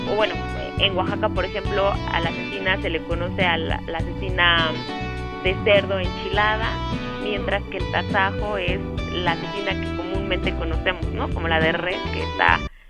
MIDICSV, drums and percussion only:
0, 0, Header, 1, 2, 480
1, 0, Start_track
1, 0, Key_signature, 2, "minor"
1, 0, Tempo, 585938
1, 1350, Time_signature, 4, 2, 24, 8
1, 10384, End_track
2, 0, Start_track
2, 0, Title_t, "Drums"
2, 157, Note_on_c, 9, 42, 60
2, 239, Note_off_c, 9, 42, 0
2, 398, Note_on_c, 9, 42, 81
2, 480, Note_off_c, 9, 42, 0
2, 635, Note_on_c, 9, 36, 87
2, 639, Note_on_c, 9, 42, 62
2, 717, Note_off_c, 9, 36, 0
2, 721, Note_off_c, 9, 42, 0
2, 874, Note_on_c, 9, 42, 78
2, 884, Note_on_c, 9, 38, 106
2, 956, Note_off_c, 9, 42, 0
2, 966, Note_off_c, 9, 38, 0
2, 1114, Note_on_c, 9, 36, 80
2, 1114, Note_on_c, 9, 42, 63
2, 1196, Note_off_c, 9, 36, 0
2, 1196, Note_off_c, 9, 42, 0
2, 1352, Note_on_c, 9, 42, 84
2, 1353, Note_on_c, 9, 36, 118
2, 1434, Note_off_c, 9, 42, 0
2, 1435, Note_off_c, 9, 36, 0
2, 1590, Note_on_c, 9, 42, 64
2, 1591, Note_on_c, 9, 36, 83
2, 1671, Note_off_c, 9, 42, 0
2, 1673, Note_off_c, 9, 36, 0
2, 1824, Note_on_c, 9, 42, 86
2, 1835, Note_on_c, 9, 38, 108
2, 1906, Note_off_c, 9, 42, 0
2, 1917, Note_off_c, 9, 38, 0
2, 2068, Note_on_c, 9, 42, 59
2, 2150, Note_off_c, 9, 42, 0
2, 2308, Note_on_c, 9, 42, 81
2, 2390, Note_off_c, 9, 42, 0
2, 2545, Note_on_c, 9, 42, 67
2, 2551, Note_on_c, 9, 36, 89
2, 2627, Note_off_c, 9, 42, 0
2, 2633, Note_off_c, 9, 36, 0
2, 2784, Note_on_c, 9, 42, 86
2, 2794, Note_on_c, 9, 38, 106
2, 2866, Note_off_c, 9, 42, 0
2, 2876, Note_off_c, 9, 38, 0
2, 3029, Note_on_c, 9, 42, 67
2, 3031, Note_on_c, 9, 36, 89
2, 3111, Note_off_c, 9, 42, 0
2, 3113, Note_off_c, 9, 36, 0
2, 3271, Note_on_c, 9, 42, 91
2, 3274, Note_on_c, 9, 36, 116
2, 3353, Note_off_c, 9, 42, 0
2, 3356, Note_off_c, 9, 36, 0
2, 3410, Note_on_c, 9, 38, 34
2, 3492, Note_off_c, 9, 38, 0
2, 3514, Note_on_c, 9, 36, 81
2, 3516, Note_on_c, 9, 42, 60
2, 3596, Note_off_c, 9, 36, 0
2, 3597, Note_off_c, 9, 42, 0
2, 3754, Note_on_c, 9, 42, 82
2, 3765, Note_on_c, 9, 38, 110
2, 3836, Note_off_c, 9, 42, 0
2, 3847, Note_off_c, 9, 38, 0
2, 3994, Note_on_c, 9, 42, 61
2, 4076, Note_off_c, 9, 42, 0
2, 4235, Note_on_c, 9, 42, 83
2, 4317, Note_off_c, 9, 42, 0
2, 4473, Note_on_c, 9, 36, 87
2, 4475, Note_on_c, 9, 42, 59
2, 4486, Note_on_c, 9, 38, 35
2, 4555, Note_off_c, 9, 36, 0
2, 4557, Note_off_c, 9, 42, 0
2, 4568, Note_off_c, 9, 38, 0
2, 4712, Note_on_c, 9, 42, 78
2, 4723, Note_on_c, 9, 38, 111
2, 4794, Note_off_c, 9, 42, 0
2, 4805, Note_off_c, 9, 38, 0
2, 4946, Note_on_c, 9, 42, 63
2, 4951, Note_on_c, 9, 36, 90
2, 5028, Note_off_c, 9, 42, 0
2, 5033, Note_off_c, 9, 36, 0
2, 5187, Note_on_c, 9, 42, 81
2, 5191, Note_on_c, 9, 36, 110
2, 5268, Note_off_c, 9, 42, 0
2, 5273, Note_off_c, 9, 36, 0
2, 5430, Note_on_c, 9, 42, 60
2, 5431, Note_on_c, 9, 36, 81
2, 5512, Note_off_c, 9, 42, 0
2, 5513, Note_off_c, 9, 36, 0
2, 5669, Note_on_c, 9, 42, 81
2, 5679, Note_on_c, 9, 38, 114
2, 5751, Note_off_c, 9, 42, 0
2, 5761, Note_off_c, 9, 38, 0
2, 5908, Note_on_c, 9, 42, 64
2, 5990, Note_off_c, 9, 42, 0
2, 6151, Note_on_c, 9, 42, 87
2, 6233, Note_off_c, 9, 42, 0
2, 6392, Note_on_c, 9, 36, 92
2, 6392, Note_on_c, 9, 42, 68
2, 6474, Note_off_c, 9, 36, 0
2, 6474, Note_off_c, 9, 42, 0
2, 6631, Note_on_c, 9, 42, 87
2, 6642, Note_on_c, 9, 38, 109
2, 6713, Note_off_c, 9, 42, 0
2, 6724, Note_off_c, 9, 38, 0
2, 6871, Note_on_c, 9, 46, 75
2, 6872, Note_on_c, 9, 36, 89
2, 6953, Note_off_c, 9, 46, 0
2, 6954, Note_off_c, 9, 36, 0
2, 7111, Note_on_c, 9, 42, 87
2, 7113, Note_on_c, 9, 36, 119
2, 7193, Note_off_c, 9, 42, 0
2, 7194, Note_off_c, 9, 36, 0
2, 7352, Note_on_c, 9, 36, 83
2, 7353, Note_on_c, 9, 42, 62
2, 7434, Note_off_c, 9, 36, 0
2, 7435, Note_off_c, 9, 42, 0
2, 7593, Note_on_c, 9, 42, 83
2, 7603, Note_on_c, 9, 38, 109
2, 7675, Note_off_c, 9, 42, 0
2, 7685, Note_off_c, 9, 38, 0
2, 7834, Note_on_c, 9, 42, 61
2, 7916, Note_off_c, 9, 42, 0
2, 8070, Note_on_c, 9, 42, 84
2, 8152, Note_off_c, 9, 42, 0
2, 8310, Note_on_c, 9, 42, 65
2, 8313, Note_on_c, 9, 36, 90
2, 8392, Note_off_c, 9, 42, 0
2, 8395, Note_off_c, 9, 36, 0
2, 8450, Note_on_c, 9, 38, 36
2, 8532, Note_off_c, 9, 38, 0
2, 8549, Note_on_c, 9, 42, 77
2, 8560, Note_on_c, 9, 38, 117
2, 8631, Note_off_c, 9, 42, 0
2, 8642, Note_off_c, 9, 38, 0
2, 8793, Note_on_c, 9, 36, 87
2, 8794, Note_on_c, 9, 42, 64
2, 8875, Note_off_c, 9, 36, 0
2, 8876, Note_off_c, 9, 42, 0
2, 9032, Note_on_c, 9, 36, 117
2, 9032, Note_on_c, 9, 42, 77
2, 9114, Note_off_c, 9, 36, 0
2, 9114, Note_off_c, 9, 42, 0
2, 9269, Note_on_c, 9, 42, 60
2, 9271, Note_on_c, 9, 36, 87
2, 9351, Note_off_c, 9, 42, 0
2, 9353, Note_off_c, 9, 36, 0
2, 9512, Note_on_c, 9, 42, 83
2, 9522, Note_on_c, 9, 38, 122
2, 9594, Note_off_c, 9, 42, 0
2, 9604, Note_off_c, 9, 38, 0
2, 9750, Note_on_c, 9, 42, 63
2, 9832, Note_off_c, 9, 42, 0
2, 9986, Note_on_c, 9, 42, 84
2, 10068, Note_off_c, 9, 42, 0
2, 10224, Note_on_c, 9, 42, 65
2, 10227, Note_on_c, 9, 36, 94
2, 10306, Note_off_c, 9, 42, 0
2, 10309, Note_off_c, 9, 36, 0
2, 10384, End_track
0, 0, End_of_file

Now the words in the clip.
o, bueno, en Oaxaca, por ejemplo, a la cecina se le conoce a la, la cecina de cerdo enchilada, mientras que el tasajo es la cecina que comúnmente conocemos, ¿no? Como la de res, que está